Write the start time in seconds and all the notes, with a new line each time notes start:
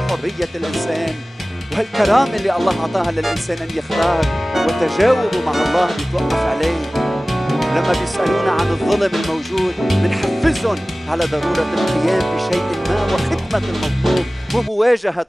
Already playing: D#4 F#4
0.08 D#2, kick, hi-hat pedal, ride
0.29 ride
0.41 F2, kick, ride
0.62 snare
0.73 A2 G3 A3 C4 D#4 F4, kick, hi-hat pedal, ride
0.95 ride
1.06 A#2, kick, ride
1.39 F#2, kick, hi-hat pedal, ride
1.50 F2
1.60 C#2, ride
1.72 G#2, kick, ride
1.93 G#4 A#4 C#5 F5, snare
2.03 D#2 F3 G#3 A#3 C#4 F4, kick, hi-hat pedal, ride
2.26 ride
2.37 F2, kick, ride
2.57 F3 G#3 A#3 D4 F4, snare
2.70 A#1, kick, hi-hat pedal, ride
3.03 G#1, kick, ride
3.23 G#4 A#4 D5 F5
3.36 A#1, kick, hi-hat pedal, ride
3.57 ride
3.69 D#2, kick, ride
3.90 G#3 C#4 F4 B4, snare
4.01 C#2 F#3 C#4 D#4 A#4, kick, hi-hat pedal, ride
4.22 F#3 C#4 D#4 G#4, kick, ride
4.33 D#2
4.54 D#3 F#3 A#3 C#4 D#4 F4 F#4 A#4 C#5 D#5 F#5
4.66 F2 D#3 A#3 C#4 F#4, kick, hi-hat pedal, ride
4.87 F3 A#3 C#4 G#4, ride
5.00 F#2 E3 A#3 D4 A4, kick, ride
5.20 E3 D4 A4 A#4
5.32 E2, kick, hi-hat pedal, ride
5.53 F#3 A#3 D4 E4 A4 A#4 D5 E5 F#5, ride
5.64 D2, kick, ride
5.76 snare
5.87 snare
5.97 C2, kick, hi-hat pedal, ride
6.17 E3 F#3 A#3 B3 C#4 D4 F#4 A4, ride
6.30 B1 A3 C#4 D4 E4, kick, ride
6.52 muted upright bass stroke
6.61 D2 F#3 A3 C#4 D4, kick, hi-hat pedal, ride
6.84 ride
6.93 C#2 D3 A3 B3 C#4 D4 E4 F#4, kick, ride
7.25 B1 D3 A3 C#4 F#4, kick, hi-hat pedal, ride
7.47 D#3 A#3 C4 D4 G4, muted upright bass stroke, ride
7.58 C2 G3 A#3 C4 D#4, kick, ride
7.83 snare
7.94 A#1, kick, hi-hat pedal, ride
8.14 D#3 A3 C4 G4, muted upright bass stroke, ride
8.26 A1 F3 A3 C4 D#4 G4, kick, ride
8.58 G1, kick, hi-hat pedal, ride
8.80 G3 A3 B3 D4 F#4, muted upright bass stroke
8.91 D2, kick, ride
9.12 snare
9.24 E2, kick, hi-hat pedal, ride
9.45 ride
9.57 F#2, kick, ride
9.67 D2
9.77 B1 G3 A3 B3 D4 F#4
9.89 G2, kick, hi-hat pedal, ride
10.22 A2 B3 C#4 E4 F#4 G4, kick, ride
10.43 kick
10.55 F#2, kick, hi-hat pedal, ride
10.77 ride
10.88 E2, kick, ride
11.21 C#2, kick, hi-hat pedal, ride
11.41 F#3 A3 C#4 D4, ride
11.54 D2, kick, ride
11.75 A3 D4 E4 F#4 C#5, snare
11.86 B1, kick, hi-hat pedal, ride
12.04 A3 D4 F#4 B4, ride
12.20 A1, kick, ride
12.52 G1 F#3 C#4 D4 A4, kick, hi-hat pedal, ride
12.73 E3 A#3 C#4 G4, ride
12.85 F#1, kick, ride
12.96 snare
13.07 snare
13.18 E1, kick, hi-hat pedal, ride
13.38 ride
13.50 G1, kick, ride
13.61 snare
13.73 snare
13.83 C2, kick, hi-hat pedal, ride
14.04 F#3 B3 C#4 D4 A4, snare
14.16 B1, kick, ride
14.49 C#2, kick, hi-hat pedal, ride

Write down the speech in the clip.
حرية الإنسان وهالكرامة اللي الله أعطاها للإنسان أن يختار وتجاوبه مع الله بيتوقف عليه. ولما بيسألونا عن الظلم الموجود بنحفزهم على ضرورة القيام بشيء ما وخدمة المظلوم ومواجهة